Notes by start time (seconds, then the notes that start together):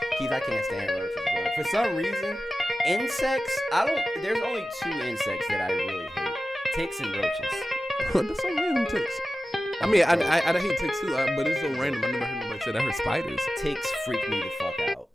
0.02 A#4
0.12 D#5
0.32 A#4
0.41 C#5
0.51 C5
0.70 A#4
0.79 C5
0.88 C#5
0.98 A#4
1.17 C#5
1.27 F5
1.36 A#4
1.46 F5
1.65 A#4
1.74 C#5
1.84 C5
2.04 A#4
2.13 C5
2.23 C#5
2.32 A#4
2.51 C#5
2.60 F5
2.70 A#4
2.80 F5
3.00 A#4
3.10 C#5
3.19 C5
3.38 A#4
3.48 C5
3.57 C#5
3.68 A#4
3.87 C#5
3.97 F5
4.06 A#4
4.16 G4
4.35 A#4
4.44 C5
4.54 D#5
4.73 C5
4.82 G4
4.92 A#4
5.01 C5
5.20 C#5
5.30 C5
5.41 A#4
5.50 G#4
5.69 A#4
5.79 C5
5.89 D#5
6.08 C5
6.17 G4
6.26 A#4
6.35 C5
6.55 C#5
6.65 C5
6.74 A#4
6.85 G4
7.04 A#4
7.14 C5
7.23 D#5
7.43 C5
7.52 G4
7.62 A#4
7.71 C5
7.90 C#5
8.00 C5
8.10 A#4
8.19 G#4
8.39 C5
8.49 C#5
8.58 F5
8.76 C#5
8.86 G#4
8.96 A#4
9.06 C5
9.25 C#5
9.34 C5
9.44 A#4
9.54 G4
9.73 A#4
9.83 C5
9.93 D#5
10.12 C5
10.21 G4
10.31 A#4
10.41 C5
10.60 C#5
10.70 C5
10.79 A#4
10.89 G#4
11.08 A#4
11.18 C5
11.27 D#5
11.46 C5
11.56 G4
11.65 A#4
11.74 C5
11.93 C#5
12.03 C5
12.13 A#4
12.21 G4
12.41 A#4
12.52 C5
12.61 D#5
12.80 C5
12.90 G4
12.99 A#4
13.10 C5
13.28 C#5
13.38 C5
13.47 A#4
13.57 G4
13.76 A#4
13.85 C5
13.94 D#5
14.14 C5
14.23 G4
14.32 A#4
14.42 C5
14.60 C#5
14.69 C5
14.79 A#4
14.88 G4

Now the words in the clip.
Keith, I can't stand roaches, bro. For some reason, insects. I don't. There's only two insects that I really hate: ticks and roaches. that's so random. Ticks. I mean, I. I I hate ticks too, I, but it's so random. I never heard nobody say that. I heard spiders. Ticks freak me the fuck out.